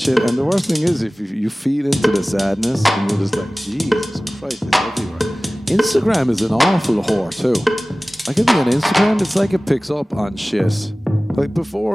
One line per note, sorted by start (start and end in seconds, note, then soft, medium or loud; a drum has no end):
0.05 0.39 F#1 loud
0.05 closed hi-hat medium
0.17 cross-stick loud
0.28 closed hi-hat medium
0.40 0.63 F#1 loud
0.52 closed hi-hat medium
0.58 closed hi-hat medium
0.64 closed hi-hat medium
0.69 closed hi-hat medium
0.75 closed hi-hat medium
0.87 0.99 F#1 loud
0.87 closed hi-hat soft
1.93 2.26 C#2 loud
1.93 closed hi-hat medium
2.04 cross-stick loud
2.16 closed hi-hat medium
2.28 2.73 C#2 loud
2.39 closed hi-hat medium
2.63 closed hi-hat medium
2.75 3.08 G#2 loud
2.86 clap loud
2.86 closed hi-hat medium
3.09 3.32 G#2 loud
3.09 closed hi-hat medium
3.33 3.78 C#2 loud
3.33 cross-stick medium
3.33 closed hi-hat medium
3.57 open hi-hat medium
3.80 4.14 C#2 loud
3.80 closed hi-hat medium
3.92 cross-stick medium
4.03 closed hi-hat medium
4.15 4.40 C#2 loud
4.27 closed hi-hat medium
4.39 4.61 B1 loud
4.51 closed hi-hat medium
4.62 4.96 C#2 loud
4.73 clap loud
4.73 closed hi-hat medium
4.97 5.20 E2 loud
4.97 closed hi-hat medium
5.21 5.43 C#2 loud
5.21 cross-stick medium
5.21 closed hi-hat medium
5.44 5.67 C#2 loud
5.44 closed hi-hat medium
5.67 5.92 G#1 loud
5.67 closed hi-hat medium
5.79 cross-stick medium
5.90 6.02 G#2 loud
5.90 closed hi-hat medium
6.03 6.28 B1 loud
6.14 closed hi-hat medium
6.26 6.48 D#2 loud
6.38 closed hi-hat medium
6.50 6.75 G#1 loud
6.61 clap loud
6.61 closed hi-hat medium
6.73 6.84 D#2 loud
6.84 7.07 G#1 loud
6.84 closed hi-hat medium
7.08 7.53 G#1 loud
7.08 cross-stick medium
7.08 closed hi-hat medium
7.32 open hi-hat medium
7.55 7.89 G#1 loud
7.55 closed hi-hat medium
7.67 cross-stick loud
7.78 closed hi-hat medium
7.90 8.13 G#1 loud
8.02 closed hi-hat medium
8.08 closed hi-hat medium
8.14 closed hi-hat medium
8.19 closed hi-hat medium
8.25 closed hi-hat medium
8.37 8.62 G#1 loud
8.37 closed hi-hat soft
8.48 clap loud
8.48 closed hi-hat medium
8.60 8.72 F#1 loud
8.72 8.95 G#1 loud
8.72 closed hi-hat medium
8.84 clap medium
8.96 9.18 G#1 loud
8.96 clap medium
8.96 closed hi-hat medium
9.19 9.42 G#1 loud
9.19 closed hi-hat soft
9.25 closed hi-hat medium
9.31 closed hi-hat medium
9.37 closed hi-hat medium
9.43 9.88 C#2 loud
10.13 10.35 C#2 loud
10.60 10.96 G#2 loud
10.95 11.06 D#2 loud
11.07 11.29 G#2 loud
11.30 11.93 C#2 loud